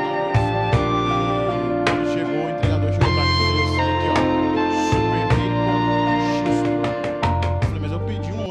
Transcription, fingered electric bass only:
0.00 0.31 A#1 medium
0.34 0.70 A1 medium
0.73 2.59 A#1 medium
2.63 2.99 G1 medium
3.01 4.88 F1 loud
4.92 5.28 A1 medium
5.30 7.19 A#1 medium
7.22 7.59 F1 medium
7.62 8.46 G1 medium

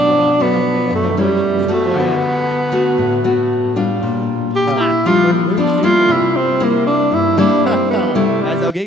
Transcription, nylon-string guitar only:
0.00 0.89 B2 medium
0.00 0.36 F#3 medium
0.00 0.36 A3 medium
0.00 0.36 D4 medium
0.40 1.13 F#3 soft
0.40 1.13 A3 soft
0.40 1.14 D4 medium
0.91 1.40 F#2 medium
1.17 1.65 G3 soft
1.17 1.65 C#4 medium
1.17 1.65 E4 medium
1.68 2.68 A3 soft
1.68 2.68 B3 medium
1.68 2.68 F#4 medium
1.95 2.96 D3 medium
2.72 3.20 A3 medium
2.72 3.20 B3 medium
2.72 3.20 F#4 medium
2.98 3.99 A2 medium
3.24 3.72 A3 medium
3.24 3.72 B3 medium
3.24 3.72 F#4 medium
3.76 4.49 G3 medium
3.76 4.49 D4 medium
3.76 4.50 F4 medium
4.03 5.03 A#2 medium
5.05 5.54 F3 medium
5.05 5.39 G3 medium
5.05 5.39 D4 medium
5.05 5.39 F4 medium
5.57 5.79 F3 medium
5.57 5.79 B3 medium
5.57 5.79 D4 medium
5.83 6.56 G3 medium
5.83 6.56 A#3 medium
5.83 6.56 E4 medium
6.09 7.09 C3 medium
6.60 7.33 G3 medium
6.60 7.34 A#3 soft
6.60 7.34 E4 medium
7.12 8.12 G2 medium
7.38 8.11 G3 medium
7.38 8.11 A#3 medium
7.38 8.11 E4 medium
8.15 8.70 C3 medium
8.15 8.70 G3 medium
8.15 8.70 A3 medium
8.15 8.70 E4 medium

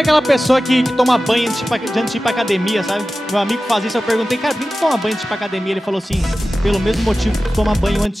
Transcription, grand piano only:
0.00 0.18 B4 medium
0.25 0.78 B4 medium
0.86 1.39 B4 medium
1.47 1.71 A4 medium
1.87 2.11 G4 medium
2.28 2.81 B4 medium
2.88 3.42 B4 loud
3.49 4.03 B4 medium
4.10 4.63 B4 medium
4.71 4.95 G4 medium
5.12 5.35 F#4 medium
5.52 6.05 E4 loud

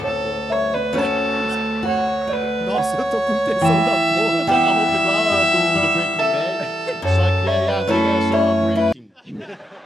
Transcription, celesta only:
0.04 0.46 C#5 medium
0.50 0.72 E5 medium
0.74 0.96 D5 medium
0.96 1.85 C#5 medium
1.86 2.26 F#5 medium
2.29 2.73 D5 medium
2.74 3.62 F#5 medium
3.62 4.47 G5 medium
4.48 6.15 G5 medium
6.20 7.04 E5 medium
7.05 7.43 C#5 medium
7.47 7.68 E5 medium
7.68 7.89 D5 medium
7.89 8.32 C#5 medium
8.33 8.76 E5 medium
8.77 8.93 E5 medium

